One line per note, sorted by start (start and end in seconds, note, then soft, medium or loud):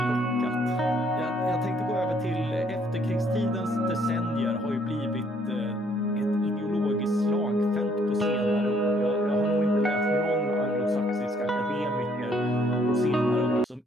0.00 1.64 B2 medium
0.00 1.43 G#3 medium
0.00 13.64 G#3 medium
0.00 1.64 B3 medium
0.00 13.64 D#4 medium
0.00 0.77 F#4 medium
0.00 6.44 C#5 medium
0.00 2.95 F#5 medium
0.79 3.89 D#4 medium
1.63 4.92 A#2 medium
2.42 4.92 A#3 medium
3.12 4.93 E6 medium
4.93 11.50 G#3 medium
5.62 12.81 G#4 medium
6.89 12.82 B4 medium
7.90 12.82 D#5 medium
8.21 11.30 G#3 medium
9.85 12.94 F#5 medium
11.49 13.64 B2 medium
11.49 13.64 B4 medium
11.87 13.64 B3 medium
12.07 13.64 F#4 medium
12.32 13.10 F#4 medium
12.49 13.64 C#5 medium
13.14 13.64 D#4 medium